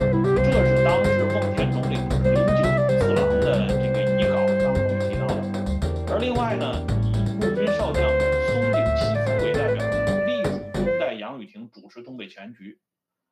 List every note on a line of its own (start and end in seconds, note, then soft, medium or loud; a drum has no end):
0.00 0.33 C2 loud
0.00 0.50 G2 medium
0.00 0.15 C5 medium
0.13 0.48 G3 medium
0.13 0.48 B3 medium
0.13 0.26 E4 medium
0.13 0.49 E4 medium
0.13 pandeiro soft
0.24 0.39 G4 medium
0.24 pandeiro medium
0.36 0.49 C2 loud
0.36 1.70 C5 medium
0.36 pandeiro medium
0.52 0.86 C2 loud
0.52 1.02 C3 medium
0.52 0.74 G3 medium
0.52 0.74 B3 medium
0.52 0.75 E4 medium
0.52 pandeiro medium
0.65 pandeiro soft
0.76 1.03 G3 medium
0.76 1.03 B3 medium
0.76 1.03 E4 medium
0.76 pandeiro medium
0.89 1.02 G2 loud
0.89 pandeiro medium
1.04 1.55 G2 medium
1.04 1.50 G2 loud
1.04 pandeiro medium
1.18 1.54 G3 medium
1.18 1.54 E4 medium
1.18 pandeiro soft
1.30 pandeiro medium
1.42 pandeiro medium
1.57 2.03 C2 loud
1.57 2.08 C3 medium
1.57 1.80 G3 medium
1.57 1.80 B3 medium
1.57 1.80 E4 medium
1.57 pandeiro medium
1.72 pandeiro soft
1.83 2.08 G3 medium
1.83 2.09 B3 medium
1.83 2.09 E4 medium
1.83 pandeiro medium
1.95 pandeiro medium
2.10 2.44 C2 loud
2.10 2.61 G2 medium
2.10 pandeiro medium
2.24 2.60 G3 medium
2.24 2.60 B3 medium
2.24 2.60 E4 medium
2.24 2.37 C5 medium
2.24 pandeiro soft
2.36 2.50 D5 loud
2.36 pandeiro medium
2.48 2.60 C2 loud
2.48 2.65 D#5 medium
2.48 pandeiro medium
2.63 2.97 C2 loud
2.63 3.14 C3 medium
2.63 2.79 G3 medium
2.63 2.79 B3 medium
2.63 2.79 E4 medium
2.63 2.79 E5 loud
2.63 pandeiro medium
2.77 2.90 D5 medium
2.77 pandeiro soft
2.89 3.14 G3 medium
2.89 3.15 B3 soft
2.89 3.15 E4 medium
2.89 3.03 C5 medium
2.89 pandeiro medium
3.00 3.13 G2 loud
3.00 3.18 A#4 medium
3.00 pandeiro medium
3.16 3.40 D2 medium
3.16 3.67 G2 medium
3.16 3.56 B4 medium
3.16 pandeiro loud
3.30 3.52 G3 medium
3.30 3.53 B3 medium
3.30 3.53 E4 medium
3.30 pandeiro soft
3.42 3.66 C2 medium
3.42 pandeiro medium
3.53 3.91 G3 medium
3.53 3.91 B3 medium
3.53 3.91 E4 medium
3.53 pandeiro medium
3.69 4.14 C2 medium
3.69 4.20 C3 soft
3.69 5.51 C5 loud
3.69 pandeiro medium
3.83 pandeiro soft
3.94 pandeiro medium
4.07 4.44 G3 medium
4.07 4.44 E4 medium
4.07 pandeiro soft
4.22 4.56 G2 medium
4.22 4.73 G2 soft
4.22 pandeiro medium
4.37 pandeiro soft
4.48 4.84 G3 soft
4.48 4.84 E4 medium
4.48 pandeiro medium
4.60 4.72 C2 medium
4.60 pandeiro medium
4.75 5.10 G2 medium
4.75 5.26 C3 soft
4.75 pandeiro medium
4.89 5.25 G3 medium
4.89 5.25 E4 medium
4.89 pandeiro soft
5.00 pandeiro medium
5.13 5.26 C3 medium
5.13 pandeiro soft
5.28 5.79 G2 medium
5.28 5.63 G2 medium
5.28 5.63 G3 medium
5.28 5.63 B3 soft
5.28 5.63 E4 medium
5.28 pandeiro medium
5.43 pandeiro soft
5.54 pandeiro medium
5.66 5.78 D2 medium
5.66 pandeiro soft
5.82 6.27 E2 medium
5.82 6.32 E3 soft
5.82 6.04 A#3 soft
5.82 6.04 D4 soft
5.82 6.05 G4 soft
5.82 pandeiro medium
5.96 pandeiro soft
6.07 6.33 A#3 soft
6.07 6.33 D4 soft
6.07 6.33 G4 medium
6.07 pandeiro medium
6.20 pandeiro medium
6.35 6.69 A#2 medium
6.35 6.86 E3 soft
6.35 pandeiro medium
6.49 6.87 A#3 medium
6.49 6.87 D4 medium
6.49 6.87 G4 medium
6.49 pandeiro soft
6.60 pandeiro medium
6.73 6.85 E2 medium
6.73 pandeiro soft
6.88 7.22 A1 loud
6.88 7.39 A2 soft
6.88 7.10 G3 soft
6.88 7.11 C#4 soft
6.88 7.11 E4 soft
6.88 pandeiro medium
7.02 pandeiro soft
7.14 7.37 G3 soft
7.14 7.37 C#4 medium
7.14 7.37 E4 medium
7.14 pandeiro medium
7.25 7.38 A2 medium
7.25 pandeiro soft
7.41 7.75 E2 medium
7.41 7.92 E3 medium
7.41 7.66 G3 medium
7.41 7.66 C#4 medium
7.41 7.67 E4 medium
7.41 7.54 A4 medium
7.41 pandeiro medium
7.55 7.67 B4 medium
7.55 pandeiro soft
7.67 7.80 D5 medium
7.67 pandeiro medium
7.79 7.91 C#2 medium
7.79 8.16 A3 medium
7.79 8.16 C4 soft
7.79 8.16 F4 medium
7.79 pandeiro soft
7.94 8.40 D2 medium
7.94 8.45 D3 soft
7.94 8.71 C5 medium
7.94 pandeiro medium
8.08 pandeiro soft
8.20 8.45 A3 soft
8.20 8.46 C4 soft
8.20 8.46 F4 medium
8.20 pandeiro medium
8.32 pandeiro medium
8.48 8.82 A1 medium
8.48 8.98 A2 soft
8.48 pandeiro medium
8.62 9.10 A3 medium
8.62 9.11 C4 medium
8.62 9.11 F4 medium
8.62 pandeiro soft
8.73 9.11 E5 medium
8.73 pandeiro medium
8.85 8.98 D2 medium
8.85 pandeiro soft
9.01 9.35 A1 medium
9.01 9.52 D3 soft
9.01 pandeiro medium
9.15 9.28 D5 medium
9.15 pandeiro soft
9.26 9.43 A3 medium
9.26 9.43 C4 soft
9.26 9.43 F4 medium
9.26 9.40 C5 medium
9.26 pandeiro medium
9.39 9.51 D3 medium
9.39 9.56 B4 medium
9.39 pandeiro medium
9.54 9.88 A1 medium
9.54 10.05 A2 medium
9.54 9.90 A3 medium
9.54 9.90 C4 medium
9.54 9.90 F4 medium
9.54 9.68 A4 medium
9.54 pandeiro medium
9.68 9.74 B4 medium
9.68 pandeiro soft
9.79 10.56 D5 medium
9.79 pandeiro medium
9.92 10.04 A1 medium
9.92 10.07 F3 medium
9.92 10.06 B3 medium
9.92 10.07 D4 medium
9.92 pandeiro soft
10.07 10.17 G1 medium
10.07 10.16 G3 medium
10.07 10.16 B3 medium
10.07 10.16 D4 medium
10.07 pandeiro medium
10.44 10.56 G1 medium
10.44 10.55 G3 medium
10.44 10.55 B3 medium
10.44 10.55 D4 medium
10.44 pandeiro medium
10.74 10.84 G1 medium
10.74 10.83 G3 medium
10.74 10.83 B3 medium
10.74 10.83 D4 medium
10.74 pandeiro medium
10.86 11.09 C5 medium